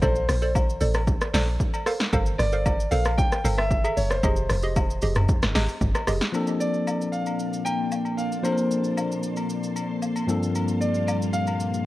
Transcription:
0.02 log drum bass A#1, synth pluck A4 C5 D5, grand piano C5, kick, high agogo, shaker
0.16 shaker
0.29 log drum bass A#1, cross-stick, open hi-hat, shaker
0.42 synth pluck A4 C5 D5, shaker
0.55 kick, high agogo, low woodblock, shaker
0.70 shaker
0.81 log drum bass A1, synth pluck A4 C5 D5, open hi-hat, shaker
0.94 cross-stick, high agogo, shaker
1.08 kick, shaker
1.21 cross-stick, shaker
1.34 log drum bass A#1, synth pluck A4 C5 D5, snare, open hi-hat, high agogo, shaker
1.60 kick, shaker
1.74 high agogo, shaker
1.86 synth pluck A4 A#4 C5 F5, cross-stick, open hi-hat, shaker
2.00 snare, shaker
2.13 log drum bass G1, synth pluck A4 A#4 C5 F5, kick, high agogo, shaker
2.26 shaker
2.38 log drum bass G1, grand piano D5, cross-stick, open hi-hat, shaker
2.52 synth pluck A4 A#4 C5 F5, shaker
2.66 kick, high agogo, low woodblock, shaker
2.80 shaker
2.91 log drum bass A#1, synth pluck A4 A#4 C5 F5, grand piano F5, open hi-hat, shaker
3.05 cross-stick, high agogo, shaker
3.18 grand piano G5, kick, shaker
3.32 cross-stick, shaker
3.44 log drum bass G1, synth pluck A4 A#4 C5 F5, open hi-hat, high agogo, shaker
3.58 grand piano E5, cross-stick
3.71 kick, shaker
3.84 synth pluck G#4 A4 E5, high agogo, shaker
3.97 log drum bass F#1, grand piano C#5, open hi-hat, shaker
4.10 grand piano C5, cross-stick, shaker
4.23 log drum bass F1, synth pluck G4 G#4 D#5, kick, high agogo, shaker
4.36 shaker
4.50 log drum bass F1, cross-stick, open hi-hat, shaker
4.62 synth pluck G4 G#4 D#5, shaker
4.76 kick, high agogo, low woodblock, shaker
4.90 shaker
5.02 log drum bass F1, synth pluck G4 G#4 D#5, open hi-hat, shaker
5.15 cross-stick, mid tom, high agogo, shaker
5.29 kick, shaker
5.42 log drum bass G1, cross-stick, snare, shaker
5.55 log drum bass G#1, synth pluck G4 G#4 D#5, snare, open hi-hat, high agogo, shaker
5.69 shaker
5.81 log drum bass G1, kick, shaker
5.95 cross-stick, high agogo, shaker
6.07 log drum bass F1, synth pluck G4 G#4 D#5, cross-stick, open hi-hat, shaker
6.21 snare, shaker
6.32 tine electric piano F3 A#3 C4 D4 A4, string machine A#3 D5 A5 C6, high agogo, shaker
6.47 shaker
6.60 grand piano D5, shaker
6.74 shaker
6.87 high agogo, low woodblock, shaker
7.01 shaker
7.12 grand piano F5, shaker
7.26 high agogo, shaker
7.39 shaker
7.53 shaker
7.65 grand piano G5, high agogo, shaker
7.92 low woodblock, shaker
8.05 high agogo, shaker
8.17 grand piano F5, shaker
8.32 shaker
8.43 tine electric piano F3 A#3 C4 D4 A4, grand piano C5, high agogo, shaker
8.52 tine electric piano A#4
8.58 shaker
8.71 shaker
8.84 shaker
8.97 high agogo, low woodblock, shaker
9.12 shaker
9.23 shaker
9.37 high agogo, shaker
9.50 shaker
9.64 shaker
9.76 high agogo, shaker
10.02 low woodblock, shaker
10.16 high agogo, shaker
10.27 tine electric piano G2 F3 A#3 C4 D4 A4, string machine G3 A#3 F5, shaker
10.43 shaker
10.55 high agogo, shaker
10.68 shaker
10.81 grand piano D5, shaker
10.94 shaker
11.07 grand piano D5, high agogo, low woodblock, shaker
11.22 shaker
11.33 grand piano F5, shaker
11.47 high agogo, shaker
11.60 shaker
11.74 shaker

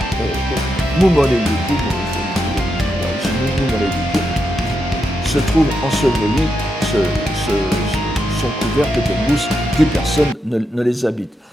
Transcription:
Already playing: distorted electric guitar C3 G3 C4
0.01 lead electric guitar A5, kick
0.11 fingered electric bass C2, distorted electric guitar C3 G3 C4, lead electric guitar G5, kick, ride
0.33 fingered electric bass C2, distorted electric guitar C3 G3 C4, ride
0.56 fingered electric bass C2, distorted electric guitar C3 G3 C4, snare, ride
0.78 fingered electric bass C2, distorted electric guitar C3 G3 C4, lead electric guitar E5, kick, ride
1.01 fingered electric bass C2, distorted electric guitar C3 G3 C4, lead electric guitar E5, kick, ride
1.23 distorted electric guitar C3 G3 C4, ride
1.45 fingered electric bass E2, distorted electric guitar C3 G3 C4, lead electric guitar G5, snare, ride
1.67 fingered electric bass F1, distorted electric guitar F2 C3 F3, lead electric guitar A#5, ride
1.79 kick
1.89 fingered electric bass F1, distorted electric guitar F2 C3 F3, kick, ride
1.93 lead electric guitar A5
2.12 distorted electric guitar F2 C3 F3, ride
2.34 fingered electric bass F1, distorted electric guitar F2 C3 F3, lead electric guitar G5, snare, ride
2.57 fingered electric bass F1, distorted electric guitar F2 C3 F3, lead electric guitar F5, kick, ride
2.79 fingered electric bass F1, distorted electric guitar F2 C3 F3, lead electric guitar D5, kick, ride
3.01 distorted electric guitar F2 C3 F3, ride
3.24 fingered electric bass F1, distorted electric guitar F2 C3 F3, lead electric guitar C5, snare, ride
3.47 distorted electric guitar F2 C3 F3, ride
3.58 kick
3.69 fingered electric bass F1, distorted electric guitar F2 C3 F3, lead electric guitar F5, kick, ride
3.91 fingered electric bass F1, distorted electric guitar F2 C3 F3, ride
4.13 fingered electric bass F1, distorted electric guitar F2 C3 F3, snare, ride
4.35 fingered electric bass F1, distorted electric guitar F2 C3 F3, kick, ride
4.58 fingered electric bass F1, distorted electric guitar F2 C3 F3, kick
4.70 kick
4.81 distorted electric guitar F2 C3 F3
4.92 kick
5.03 fingered electric bass F1, distorted electric guitar F2 C3 F3, kick
5.25 fingered electric bass A1, distorted electric guitar F2 C3 F3, kick
5.37 snare
5.48 fingered electric bass G#1, distorted electric guitar G#2 D#3 G#3, kick, crash
5.70 distorted electric guitar G#2 D#3 G#3, lead electric guitar A#5, ride
5.92 fingered electric bass G#1, distorted electric guitar G#2 D#3 G#3, snare, ride
6.15 fingered electric bass G#1, distorted electric guitar G#2 D#3 G#3, kick, ride
6.37 fingered electric bass G#1, distorted electric guitar G#2 D#3 G#3, lead electric guitar G#5, kick, ride
6.59 distorted electric guitar G#2 D#3 G#3, ride
6.80 fingered electric bass G#1, distorted electric guitar G#2 D#3 G#3, lead electric guitar D#5, snare, ride
7.04 distorted electric guitar G#2 D#3 G#3, ride
7.15 kick
7.26 fingered electric bass G#1, distorted electric guitar G#2 D#3 G#3, lead electric guitar G5, kick, ride
7.48 fingered electric bass G#1, distorted electric guitar G#2 D#3 G#3, lead electric guitar G#5, ride
7.70 fingered electric bass G#1, distorted electric guitar G#2 D#3 G#3, snare, ride
7.93 fingered electric bass G#1, distorted electric guitar G#2 D#3 G#3, lead electric guitar A#5, kick, ride
8.16 fingered electric bass G#1, distorted electric guitar G#2 D#3 G#3, lead electric guitar C6, kick, ride
8.38 distorted electric guitar G#2 D#3 G#3, ride
8.60 fingered electric bass G#1, distorted electric guitar G#2 D#3 G#3, snare, ride
8.82 fingered electric bass A#1, distorted electric guitar A#2 F3 A#3, lead electric guitar E5, ride
8.95 kick
9.05 fingered electric bass A#1, distorted electric guitar A#2 F3 A#3, kick, ride
9.27 distorted electric guitar A#2 F3 A#3, lead electric guitar F5, ride
9.50 fingered electric bass A#1, distorted electric guitar A#2 F3 A#3, snare, ride
9.73 fingered electric bass A#1, distorted electric guitar A#2 F3 A#3, lead electric guitar F5, kick, ride
9.95 fingered electric bass A#1, distorted electric guitar A#2 F3 A#3, lead electric guitar G5, kick, ride
10.17 distorted electric guitar A#2 F3 A#3, ride

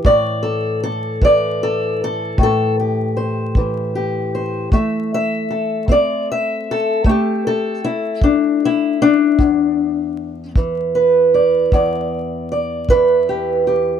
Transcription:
Already playing: steel-string acoustic guitar E3
0.04 steel-string acoustic guitar A2 D5, kick
0.43 steel-string acoustic guitar A4
0.83 steel-string acoustic guitar A4
1.22 steel-string acoustic guitar E3 D5, kick
1.63 steel-string acoustic guitar A4
2.04 steel-string acoustic guitar A4
2.38 steel-string acoustic guitar A2, kick
2.43 steel-string acoustic guitar A4
2.80 steel-string acoustic guitar G4
3.17 steel-string acoustic guitar C5
3.55 steel-string acoustic guitar E3, kick
3.95 steel-string acoustic guitar G4
4.35 steel-string acoustic guitar C5
4.72 steel-string acoustic guitar A3 E5, kick
5.14 steel-string acoustic guitar E5
5.50 steel-string acoustic guitar A4
5.88 steel-string acoustic guitar C4 D5, kick
6.31 steel-string acoustic guitar E5
6.71 steel-string acoustic guitar A4
7.04 steel-string acoustic guitar A3, kick
7.09 steel-string acoustic guitar G4
7.47 steel-string acoustic guitar A4
7.84 steel-string acoustic guitar E4
8.21 steel-string acoustic guitar D4, kick
8.65 steel-string acoustic guitar E4
9.02 steel-string acoustic guitar D4
9.38 steel-string acoustic guitar E2, kick
10.55 steel-string acoustic guitar E3, kick
10.95 steel-string acoustic guitar B4
11.34 steel-string acoustic guitar D5
11.72 steel-string acoustic guitar E2 D5, kick
12.52 steel-string acoustic guitar D5
12.89 steel-string acoustic guitar E3 B4, kick
13.29 steel-string acoustic guitar G4
13.67 steel-string acoustic guitar G4

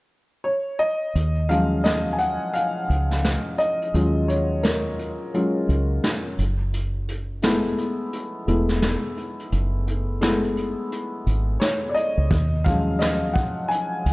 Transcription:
0.44 felt piano C#5
0.79 felt piano D#5
1.15 fingered electric bass D#2, closed hi-hat
1.49 felt piano F3 F#3 G#3 C#4 F5, closed hi-hat
1.84 felt piano D#5, snare, closed hi-hat
2.13 felt piano G#5
2.19 felt piano F#5, closed hi-hat
2.54 felt piano F5, closed hi-hat
2.90 fingered electric bass C#2, closed hi-hat
3.11 snare
3.25 snare, closed hi-hat
3.58 felt piano D#5, closed hi-hat
3.82 closed hi-hat
3.94 fingered electric bass D#2, felt piano F#3 G#3 C#4 F4, closed hi-hat
4.28 felt piano C#5, closed hi-hat
4.63 felt piano A#4, snare, closed hi-hat
4.99 closed hi-hat
5.34 felt piano F#3 G#3 C#4 F4, closed hi-hat
5.69 fingered electric bass C#2, closed hi-hat
6.04 snare, closed hi-hat
6.38 fingered electric bass F#1, closed hi-hat
6.73 closed hi-hat
7.08 closed hi-hat
7.42 felt piano G#3 A3 B3 E4, snare, closed hi-hat
7.65 closed hi-hat
7.78 closed hi-hat
8.13 closed hi-hat
8.47 fingered electric bass E1, felt piano G#3 A3 B3 E4, closed hi-hat
8.69 snare
8.82 snare, closed hi-hat
9.17 closed hi-hat
9.39 closed hi-hat
9.52 fingered electric bass F#1, closed hi-hat
9.87 closed hi-hat
10.21 felt piano G#3 A3 B3 E4, snare, closed hi-hat
10.44 closed hi-hat
10.57 closed hi-hat
10.92 closed hi-hat
11.26 fingered electric bass G#1, closed hi-hat
11.60 felt piano C#5, snare, closed hi-hat
11.89 felt piano D5
11.95 felt piano D#5, closed hi-hat
12.17 fingered electric bass C#2
12.31 fingered electric bass D#2, kick, closed hi-hat
12.64 felt piano F3 F#3 G#3 C#4 F5, kick, closed hi-hat
12.99 felt piano D#5, snare, closed hi-hat
13.33 felt piano F#5, kick, closed hi-hat
13.68 felt piano G#5, closed hi-hat
14.06 fingered electric bass C#2, closed hi-hat

